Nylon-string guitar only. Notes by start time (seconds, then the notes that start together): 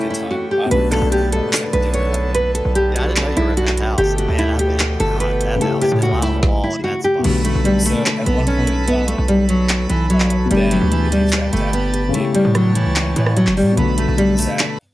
0.10 E4
0.31 F#4
0.51 G4
0.71 B4
0.92 A4
1.12 G4
1.33 A4
1.73 B4
1.94 C#5
2.35 B4
2.55 A4
2.75 G4
2.97 F#4
3.37 E4
3.57 F#4
3.98 G4
4.19 F#4
4.39 E4
4.59 G4
5.00 A4
5.20 B4
5.62 A4
5.81 G4
6.02 F#4
6.23 E4
6.64 E4
6.84 F#4
7.04 G4
7.24 B3
7.45 A3
7.65 G3
7.86 A3
8.26 B3
8.47 C#4
8.88 B3
9.08 A3
9.28 G3
9.50 F#3
9.90 E3
10.10 F#3
10.51 G3
10.72 F#3
10.92 E3
11.12 G3
11.53 A3
11.73 B3
12.15 A3
12.35 G3
12.55 F#3
12.75 E3
13.16 E3
13.37 F#3
13.57 G3
13.77 B3
13.98 A3
14.18 G3
14.39 A3